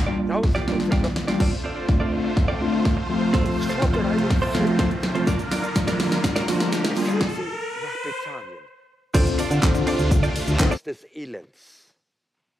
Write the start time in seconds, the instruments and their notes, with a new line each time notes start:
0.07 tine electric piano G3 A#3 D4 F4, clean electric guitar A#3 F4 G4 D5
0.19 muted clean electric guitar stroke
0.31 muted clean electric guitar stroke
0.43 muted clean electric guitar stroke, kick, snare
0.55 clean electric guitar A#3 F4 G4 D5, snare
0.67 tine electric piano G3 A#3 D4 F4, clean electric guitar A#3 F4 G4 D5, snare
0.80 snare
0.91 clean electric guitar A#3 F4 G4 D5, kick, snare
1.03 muted clean electric guitar stroke, snare
1.16 muted clean electric guitar stroke, snare
1.27 tine electric piano G3 A#3 D4 F4, clean electric guitar A#3 F4 G4 D5, snare
1.40 supersaw synth D3 A3 F4 C5, clean electric guitar C4 F4 A4 D5, kick, snare, crash, riser
1.52 muted clean electric guitar stroke
1.64 clean electric guitar C4 F4 A4 D5
1.76 clean electric guitar C4 F4 A4 D5
1.88 tine electric piano A3 C4 D4 F4, muted clean electric guitar stroke, kick, snare
2.00 clean electric guitar C4 F4 A4 D5
2.12 muted clean electric guitar stroke
2.24 muted clean electric guitar stroke
2.36 muted clean electric guitar stroke, kick, snare
2.48 clean electric guitar C4 F4 A4 D5
2.60 tine electric piano A3 C4 D4 F4, muted clean electric guitar stroke
2.73 muted clean electric guitar stroke
2.85 muted clean electric guitar stroke, kick, snare
2.97 muted clean electric guitar stroke
3.09 supersaw synth C3 A3, tine electric piano F3 A3 C4 F4
3.21 muted clean electric guitar stroke
3.33 clean electric guitar C4 F4 A4 C5, kick, snare, closed hi-hat
3.46 closed hi-hat
3.58 muted clean electric guitar stroke
3.69 clean electric guitar C4 F4 A4 C5, closed hi-hat
3.82 tine electric piano F3 A3 C4 F4, muted clean electric guitar stroke, kick, snare, closed hi-hat
3.94 clean electric guitar C4 F4 A4 C5, closed hi-hat
4.06 muted clean electric guitar stroke
4.18 muted clean electric guitar stroke, closed hi-hat
4.30 muted clean electric guitar stroke, kick, snare, closed hi-hat
4.42 clean electric guitar C4 F4 A4 C5, closed hi-hat
4.54 tine electric piano F3 A3 C4 F4, clean electric guitar C4 F4 A4 C5, snare
4.66 muted clean electric guitar stroke, closed hi-hat
4.78 clean electric guitar C4 F4 A4 C5, kick, snare, closed hi-hat
4.91 muted clean electric guitar stroke, closed hi-hat
5.03 muted clean electric guitar stroke, snare
5.15 tine electric piano F3 A3 C4 F4, clean electric guitar C4 F4 A4 C5, closed hi-hat
5.27 supersaw synth D3 A#3 A#4, clean electric guitar D4 F4 A#4 D5, kick, snare, closed hi-hat, shaker
5.39 muted clean electric guitar stroke, closed hi-hat, shaker
5.51 clean electric guitar D4 F4 A#4 D5, snare, open hi-hat, shaker
5.63 clean electric guitar D4 F4 A#4 D5, closed hi-hat, shaker
5.75 tine electric piano F3 A#3 D4 F4, muted clean electric guitar stroke, kick, snare, closed hi-hat, shaker
5.87 clean electric guitar D4 F4 A#4 D5, snare, closed hi-hat, shaker
6.00 muted clean electric guitar stroke, snare, open hi-hat
6.12 muted clean electric guitar stroke, snare, closed hi-hat, shaker
6.24 muted clean electric guitar stroke, kick, snare, closed hi-hat, shaker
6.36 clean electric guitar D4 F4 A#4 D5, snare, closed hi-hat, shaker
6.48 tine electric piano F3 A#3 D4 F4, muted clean electric guitar stroke, snare, open hi-hat, shaker
6.60 muted clean electric guitar stroke, snare, closed hi-hat, shaker
6.72 muted clean electric guitar stroke, snare, closed hi-hat, shaker
6.84 muted clean electric guitar stroke, snare, closed hi-hat, shaker
6.96 tine electric piano G3 A#3 D4 F4, supersaw synth G3, open hi-hat, shaker
7.08 muted clean electric guitar stroke, closed hi-hat, shaker
7.21 kick, snare
9.14 fm bass D2, supersaw synth C3 A3 D4 F4, clean electric guitar C4 F4 A4 D5, tine electric piano C4 D4 F4 A4 C5, kick, closed hi-hat, crash, shaker
9.26 muted clean electric guitar stroke, closed hi-hat, shaker
9.38 clean electric guitar C4 F4 A4 D5, open hi-hat, shaker
9.50 fm bass D3, clean electric guitar C4 F4 A4 D5, closed hi-hat, shaker
9.63 tine electric piano C4 D4 F4 A4 C5, muted clean electric guitar stroke, kick, snare, clap, closed hi-hat, shaker
9.75 fm bass D3, muted clean electric guitar stroke, closed hi-hat, shaker
9.87 clean electric guitar C4 F4 A4 D5, open hi-hat, shaker
9.99 fm bass D2, closed hi-hat, shaker
10.11 fm bass D3, muted clean electric guitar stroke, kick, closed hi-hat, shaker
10.23 clean electric guitar C4 F4 A4 D5, closed hi-hat, shaker
10.35 muted clean electric guitar stroke, open hi-hat, shaker
10.47 fm bass D2, muted clean electric guitar stroke, closed hi-hat, shaker
10.59 fm bass D3, tine electric piano C4 D4 F4 A4 C5, muted clean electric guitar stroke, kick, snare, clap, closed hi-hat, shaker
10.71 clean electric guitar C4 F4 A4 D5, closed hi-hat, shaker